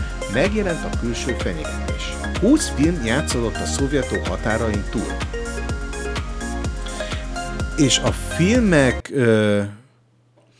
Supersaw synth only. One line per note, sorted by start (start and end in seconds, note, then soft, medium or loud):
0.10 0.31 G#3 medium
0.10 0.31 C4 medium
0.10 0.31 F4 medium
0.10 0.31 C5 medium
0.10 0.31 F5 medium
0.33 0.44 G#3 medium
0.33 0.44 C4 medium
0.33 0.44 F4 medium
0.33 0.44 C5 medium
0.33 0.44 G5 loud
0.45 0.66 G#3 loud
0.45 0.66 C4 medium
0.45 0.66 F4 medium
0.45 0.66 C5 medium
0.69 0.90 G#3 loud
0.69 0.90 C4 medium
0.69 0.90 F4 medium
0.69 0.90 C5 medium
0.69 0.90 G5 loud
0.93 1.26 G#3 medium
0.93 1.26 D#4 medium
0.93 1.26 F4 medium
0.93 1.26 C#5 medium
0.93 1.26 F5 medium
1.29 1.38 G#3 medium
1.29 1.38 D#4 medium
1.29 1.38 F4 medium
1.29 1.38 C#5 medium
1.29 1.38 A#5 medium
1.64 1.85 G#3 medium
1.64 1.85 D#4 medium
1.64 1.85 F4 medium
1.64 1.85 C#5 medium
1.64 1.85 F5 medium
1.88 1.97 G#3 loud
1.88 1.97 D#4 medium
1.88 1.97 F4 medium
1.88 1.97 C#5 medium
2.00 2.21 G#3 medium
2.00 2.21 D#4 medium
2.00 2.21 F4 medium
2.00 2.21 C#5 medium
2.00 2.21 F5 medium
2.24 2.34 G#3 medium
2.24 2.34 D#4 medium
2.24 2.34 F4 medium
2.24 2.34 C#5 medium
2.24 2.34 G#5 loud
2.36 2.57 G#3 loud
2.36 2.57 D#4 medium
2.36 2.57 F4 medium
2.36 2.57 F5 loud
2.60 2.81 G#3 loud
2.60 2.81 D#4 medium
2.60 2.81 F4 medium
2.60 2.81 C#5 medium
2.60 2.81 G#5 loud
2.83 3.16 G4 medium
3.19 3.28 A#3 medium
3.19 3.28 D#4 medium
3.19 3.28 G4 medium
3.19 3.28 D#5 medium
3.19 3.28 G5 medium
3.31 3.52 A#3 medium
3.31 3.52 D#4 medium
3.31 3.52 A#5 medium
3.55 3.75 A#3 medium
3.55 3.75 D#4 medium
3.55 3.75 G4 medium
3.55 3.75 D#5 medium
3.55 3.75 G5 loud
3.79 3.88 A#3 loud
3.79 3.88 D#4 medium
3.79 3.88 G4 medium
3.79 3.88 G5 loud
3.91 4.12 A#3 medium
3.91 4.12 D#4 medium
3.91 4.12 G4 medium
3.91 4.12 D#5 medium
3.91 4.12 G5 medium
4.14 4.25 A#3 medium
4.14 4.25 D#4 medium
4.14 4.25 G4 medium
4.14 4.25 D#5 medium
4.14 4.25 A#5 loud
4.26 4.47 A#3 loud
4.50 4.71 A#3 medium
4.50 4.71 D#4 medium
4.50 4.71 G4 medium
4.50 4.71 D#5 medium
4.50 4.71 A#5 loud
4.74 5.07 A#3 medium
4.74 5.07 C#4 medium
4.74 5.07 F4 medium
4.74 5.07 C#5 medium
4.74 5.07 F5 medium
5.10 5.19 A#3 medium
5.10 5.19 C#4 medium
5.10 5.19 F4 medium
5.10 5.19 C#5 medium
5.10 5.19 G#5 medium
5.22 5.42 G5 medium
5.45 5.66 A#3 medium
5.45 5.66 C#4 medium
5.45 5.66 F4 medium
5.45 5.66 C#5 medium
5.45 5.66 F5 medium
5.69 5.78 A#3 loud
5.69 5.78 C#4 medium
5.69 5.78 F4 medium
5.69 5.78 C#5 medium
5.69 5.78 F5 loud
5.81 5.91 A#3 medium
5.81 5.91 C#4 medium
5.81 5.91 F4 medium
5.81 5.91 C#5 medium
5.81 5.91 F5 medium
5.93 6.02 A#3 medium
5.93 6.02 C#4 medium
5.93 6.02 F4 medium
5.93 6.02 C#5 medium
5.93 6.02 G#5 medium
6.05 6.14 A#3 medium
6.05 6.14 C#4 medium
6.05 6.14 F4 medium
6.05 6.14 C#5 medium
6.05 6.14 F5 medium
6.41 6.62 A#3 medium
6.41 6.62 C#4 medium
6.41 6.62 F4 medium
6.41 6.62 C#5 medium
6.41 6.62 G#5 loud
6.64 6.97 G#3 medium
6.64 6.97 F4 medium
6.64 6.97 C5 medium
6.64 6.97 F5 medium
7.00 7.09 G#3 medium
7.00 7.09 C4 medium
7.00 7.09 F4 medium
7.00 7.09 C5 medium
7.00 7.09 G#5 medium
7.12 7.33 C4 medium
7.12 7.33 F4 medium
7.12 7.33 G5 medium
7.36 7.56 G#3 medium
7.36 7.56 C4 medium
7.36 7.56 F4 medium
7.36 7.56 C5 medium
7.36 7.56 F5 medium
7.60 7.69 G#3 loud
7.60 7.69 C4 medium
7.60 7.69 C5 medium
7.71 7.92 G#3 medium
7.71 7.92 C4 medium
7.71 7.92 F4 medium
7.71 7.92 C5 medium
7.71 7.92 F5 medium
7.95 8.05 G#3 loud
7.95 8.05 C4 medium
7.95 8.05 F4 medium
7.95 8.05 C5 medium
7.95 8.05 G5 loud
8.07 8.28 G#3 loud
8.07 8.28 C4 medium
8.07 8.28 F4 medium
8.07 8.28 C5 medium
8.07 8.28 F5 loud
8.31 8.52 G#3 medium
8.31 8.52 C4 medium
8.31 8.52 F4 medium
8.31 8.52 C5 medium
8.31 8.52 G5 loud
8.55 8.88 G#3 medium
8.55 8.88 D#4 medium
8.55 8.88 F4 medium
8.55 8.88 C#5 medium
8.55 8.88 F5 medium
8.90 9.00 G#3 medium
8.90 9.00 D#4 medium
8.90 9.00 F4 medium
8.90 9.00 C#5 medium
8.90 9.00 A#5 medium